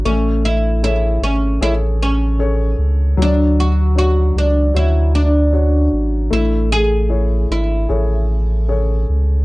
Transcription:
X:1
M:4/4
L:1/8
Q:1/4=76
K:A
V:1 name="Upright piano"
A,2 [GAc]2 [GAc]2 [GAc]2 | F,2 [DFc]2 [DFc]2 [DFc]2 | A,2 [EGc]2 [GAc]2 [GAc]2 |]
V:2 name="Oud"
C E E C E C2 z | D F F D E D2 z | E G2 E4 z |]
V:3 name="Sub bass" clef=bass
A,,,3 G,,, A,,,3 C,, | D,,3 C,, D,,3 G,,, | A,,,3 G,,, A,,,3 C,, |]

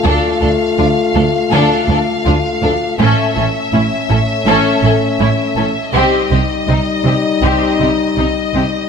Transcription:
X:1
M:4/4
L:1/8
Q:1/4=81
K:Dphr
V:1 name="Violin section"
f8 | =e8 | e8 |]
V:2 name="Violin section"
A A F A A A F A | A A =E A A A E A | G G E G G G E G |]
V:3 name="Viola section"
D D D D D D D D | ^C C C C C C C C | C C C C C C C C |]
V:4 name="French horn section"
[A,F]8 | [A,^C]8 | [G,E]8 |]
V:5 name="Cello section" clef=bass
D,, D,, D,, D,, D,, D,, D,, D,, | A,, A,, A,, A,, A,, A,, A,, A,, | C, C, C, C, C, C, C, C, |]
V:6 name="Double bass section" clef=bass
D,, D,, D,, D,, D,, D,, D,, D,, | A,,, A,,, A,,, A,,, A,,, A,,, A,,, A,,, | C,, C,, C,, C,, C,, C,, C,, C,, |]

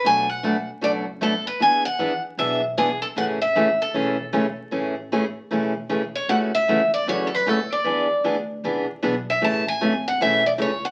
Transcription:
X:1
M:4/4
L:1/16
Q:"Swing" 1/4=154
K:A
V:1 name="Steel-string acoustic guitar"
g2 f4 z2 d2 z2 A2 B2 | g2 f4 z2 e2 z2 G2 A2 | f2 e4 A8- A2- | A12 z2 c2 |
[K:F#m] f2 e4 d2 c3/2 A/2 B2 A2 d2- | d4 z8 z2 e2 | a2 g4 f2 e2 d2 c2 f2 |]
V:2 name="Steel-string acoustic guitar"
[B,,F,A,DF]2 z2 [B,,F,A,DF]2 z2 [B,,F,A,DF]2 z2 [B,,F,A,DF]2 z2 | [E,B,DG]2 z2 [E,B,DG]2 z2 [E,B,DG]2 z2 [E,B,DG]2 z2 | [C,E,A,CG]2 z2 [C,E,A,CG]2 z2 [C,E,A,CG]2 z2 [C,E,A,CG]2 z2 | [C,E,A,CG]2 z2 [C,E,A,CG]2 z2 [C,E,A,CG]2 z2 [C,E,A,CG]2 z2 |
[K:F#m] [C,E,A,CF]2 z2 [C,E,A,CF]2 z2 [C,E,A,CF]2 z2 [C,E,A,CF]2 z2 | [E,B,DG]2 z2 [E,B,DG]2 z2 [E,B,DG]2 z2 [E,B,DG]2 z2 | [C,E,A,CG]2 z2 [C,E,A,CG]2 z2 [C,E,A,CG]2 z2 [C,E,A,CG]2 z2 |]
V:3 name="Upright bass" clef=bass
B,,,8 F,,,8 | E,,8 B,,,8 | A,,,8 E,,,8 | A,,,8 E,,,8 |
[K:F#m] C,,4 E,,4 F,,4 ^D,,2 z2 | E,,4 D,,4 C,,2 z2 B,,,4 | A,,,4 G,,,4 B,,,4 C,,4 |]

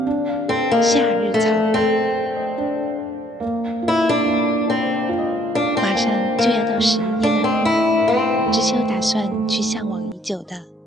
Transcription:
X:1
M:4/4
L:1/16
Q:1/4=71
K:Bblyd
V:1 name="Steel-string acoustic guitar"
z2 C B,3 A,2 C6 z2 | z2 E D3 C2 z2 D C3 B,2 | z2 D C E2 C6 z4 |]
V:2 name="Felt piano"
D2 A2 D4 A4 D4 | B,2 F2 B,4 F4 B,4 | A,2 A,2 A,4 A,4 A,4 |]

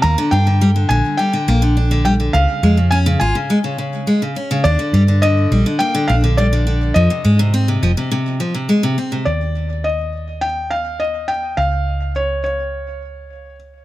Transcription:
X:1
M:4/4
L:1/16
Q:1/4=104
K:Eb
V:1 name="Felt piano"
b2 g4 a2 g6 g2 | f4 a2 a8 z2 | d4 e4 g2 f2 d4 | e12 z4 |
d4 e4 g2 f2 e2 g2 | f4 _d2 d8 z2 |]
V:2 name="Steel-string acoustic guitar" clef=bass
B, D, D D, G, D, D,2 G, D, B, D, D D, G, D, | _D,2 A, D, _D D, F D, A, D, D,2 A, D, D D, | D D, G, D, D,2 G, D, B, D, D D, G, D, D,2 | F, C, A, C, C C, F, C, C,2 F, C, A, C, C C, |
z16 | z16 |]
V:3 name="Fingered electric bass" clef=bass
E,,2 G,,4 B,,,2 z2 B,,,6 | _D,,2 F,,4 A,,,2 z8 | E,,2 G,,4 B,,,2 z2 B,,,6 | F,,2 A,,4 F,,,2 z8 |
E,,16 | _D,,16 |]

